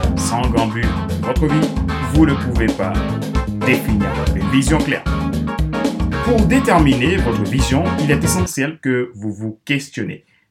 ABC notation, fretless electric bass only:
X:1
M:4/4
L:1/16
Q:1/4=113
K:Eblyd
V:1 name="Fretless electric bass" clef=bass
F,,2 z E,, z2 F,,2 F,, z F, z2 F,, E,, =E,, | F,,3 z2 ^G,, z A,, z2 G,,2 z F,, _D,, =D,, | E,,2 z _D,, z2 E,,2 E,, z E, z2 F,, D,, =D,, | E,,2 z3 F,, z _A,, z2 F,,2 z E,, E,, =E,, |]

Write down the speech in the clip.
sans grand but votre vie, vous ne pouvez pas définir une vision claire. Pour déterminer votre vision, il est essentiel que vous vous questionnez